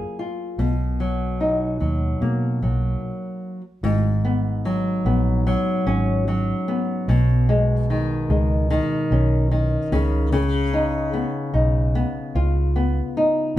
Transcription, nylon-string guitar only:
Already playing: F#3 A#3 F4 G#4
0.19 F4
0.59 B2
1.00 F#3
1.40 D#4
1.80 F#3
2.22 A#3
2.62 F#3
3.84 G#2
4.25 B3
4.65 F#3
5.06 B3
5.47 F#3
5.87 C#4
6.28 F#3
6.68 B3
7.09 B2
7.49 G#3
7.90 D#3
8.30 G#3
8.70 D#3
9.12 C#4
9.51 D#3
9.92 C#3
10.32 C#3
10.73 D#4
11.13 B3
11.54 D#4
11.95 B3
12.35 F4
12.76 B3
13.17 D#4

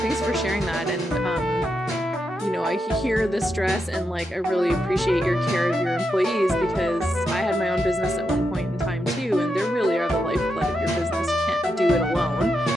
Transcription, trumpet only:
Already playing: A4
1.11 B4
1.38 A4
1.64 F#4
1.90 E4
2.16 D4
2.29 F#4
2.40 A4
4.46 E4
4.59 F#4
4.86 G4
4.98 A4
5.09 B4
5.21 C#5
5.33 D5
5.72 E5
5.85 F#5
5.97 E5
6.10 D5
6.24 C#5
6.51 B4
6.62 A4
6.75 E5
6.88 D5
7.01 C#5
7.14 B4
7.27 E5
9.36 D5
9.49 C#5
9.61 B4
9.86 E5
9.98 D5
10.12 A4
10.24 C#5
10.38 B4
10.50 C#5
10.62 D5
10.75 E5
11.00 E5
11.12 C#5
11.28 D5
11.64 E5
11.77 E5
12.03 F#5
12.15 D5
12.29 D5
12.42 E5
12.54 D5
12.67 C#5

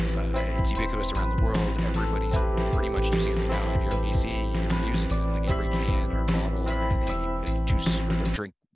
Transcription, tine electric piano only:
Already playing: C4 E4 B4
0.34 C4 E4
0.38 B5
2.31 C4 E4
2.36 B4
3.49 C4 E4
3.54 B5
5.47 C4 E4
5.52 B5
6.66 C4 E4
6.70 B5

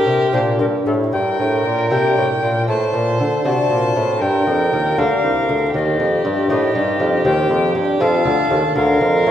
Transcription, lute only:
0.06 C3
0.33 A#2 A#3 D4 G4
0.59 G2
0.87 A2
1.13 G2
1.39 A2
1.65 A#2
1.91 C3 A#3 D4 G4
2.17 A2
2.43 A#2
2.68 A2
2.94 A#2
3.20 D3
3.45 C3 C4 D4 F#4
3.70 A#2
3.96 A2
4.22 G2
4.47 F2
4.72 D#2
4.98 D2 A#3 D4 G4
5.49 D2
5.74 D#2
6.00 F2
6.25 G2
6.50 A2 A#3 D#4 G4
6.75 G2
7.00 F2
7.25 D#2 C4 G4
7.50 F2
7.75 G2
8.00 F2 C4 F4 A4
8.25 D2
8.50 D#2
8.75 D2
9.01 F2
9.27 A2

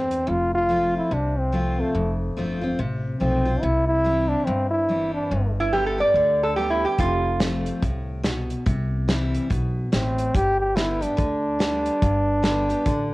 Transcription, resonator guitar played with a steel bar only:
5.60 E4
5.73 G4
5.87 A4
6.00 D5
6.43 A4
6.56 G4
6.70 E4
6.85 G4
7.00 F4

